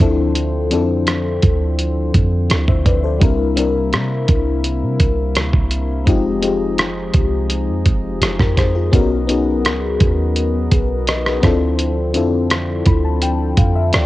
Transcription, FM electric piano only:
0.00 0.63 F3 medium
0.00 0.64 C4 medium
0.00 0.64 D4 medium
0.00 0.65 E4 medium
0.00 0.65 A4 loud
0.70 1.99 F3 medium
0.70 2.00 C4 medium
0.70 2.00 D4 medium
0.70 2.00 E4 medium
0.70 2.01 A4 medium
2.68 2.85 C5 medium
2.68 2.85 E5 medium
2.86 3.03 B4 medium
2.86 3.03 D5 medium
3.04 3.38 A4 medium
3.04 3.38 C5 medium
3.19 3.53 G3 medium
3.19 3.53 C4 medium
3.19 3.53 D4 medium
3.19 3.54 E4 medium
3.19 3.54 A#4 medium
3.56 4.85 G3 medium
3.56 4.85 C4 medium
3.56 4.86 D4 medium
3.56 4.86 E4 medium
3.56 4.86 A#4 medium
6.05 6.38 G#3 medium
6.05 6.39 C4 medium
6.05 6.39 D#4 medium
6.05 6.40 F4 medium
6.05 6.40 G4 medium
6.42 7.71 G#3 medium
6.42 7.71 C4 medium
6.42 7.71 D#4 medium
6.42 7.72 F4 medium
6.42 7.72 G4 medium
8.40 8.57 G4 medium
8.40 8.57 A#4 medium
8.58 8.74 G#4 medium
8.58 8.74 C5 medium
8.75 9.09 F4 medium
8.75 9.09 G#4 medium
8.91 9.24 B3 medium
8.91 9.25 C#4 medium
8.91 9.25 D#4 medium
8.91 9.26 F#4 medium
8.91 9.26 A#4 loud
9.27 10.56 B3 medium
9.27 10.57 C#4 medium
9.27 10.57 D#4 medium
9.27 10.58 F#4 medium
9.27 10.58 G#4 medium
10.72 11.06 G#4 medium
10.72 11.06 B4 medium
11.08 11.25 B4 medium
11.08 11.25 D#5 medium
11.26 11.60 G#4 medium
11.26 11.60 B4 medium
11.42 12.06 C4 medium
11.42 12.07 D4 medium
11.42 12.07 E4 medium
11.42 12.08 F4 medium
11.42 12.08 A4 loud
12.13 13.42 C4 medium
12.13 13.43 D4 medium
12.13 13.43 E4 medium
12.13 13.44 F4 medium
12.13 13.44 A4 medium
12.86 13.03 B5 medium
13.04 13.21 A5 medium
13.22 13.55 G5 medium
13.58 13.74 F5 medium
13.76 13.92 E5 medium
13.94 14.06 D5 medium

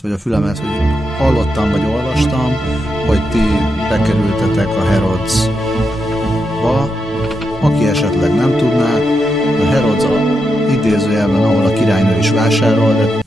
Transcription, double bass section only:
0.33 0.72 D2 soft
0.80 1.19 D2 soft
1.25 1.64 D2 soft
1.72 2.10 D2 soft
2.16 2.54 D2 soft
2.62 3.00 D2 soft
3.07 3.45 D2 medium
3.53 3.90 D2 soft
3.98 4.36 A1 medium
4.43 4.81 A1 medium
4.88 5.26 A1 medium
5.34 5.72 A1 medium
5.79 6.17 A1 soft
6.24 6.62 A1 soft
6.70 7.08 A1 soft
7.16 7.55 A1 soft
7.62 8.05 D2 soft
11.27 11.69 A1 soft

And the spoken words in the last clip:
vagy a fülemet, hogy hallottam vagy olvastam, hogy ti bekerültetek a Herodsba, aki esetleg nem tudná, a Herods a idézőjelben, ahol a királynő is vásárol, de